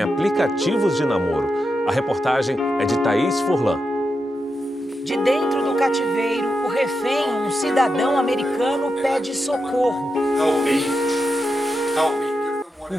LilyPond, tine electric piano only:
\new Staff \with { instrumentName = "Tine electric piano" } { \time 4/4 \key des \major \tempo 4 = 95 <des' f' aes'>8 <des' f' aes'>4. r2 | <des' f' aes'>8 <des' f' aes'>4. r2 | <des' ges' bes'>8 <des' ges' bes'>4. r2 | <des' ges' bes'>8 <des' ges' c''>4. r4 ges''8 bes''8 |
<des' f' aes'>8 <des' f' bes'>4. r2 | }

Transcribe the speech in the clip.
aplicativos de namoro. A reportagem é de Thaís Furlan. De dentro do cativeiro, o refém, um cidadão americano, pede socorro. O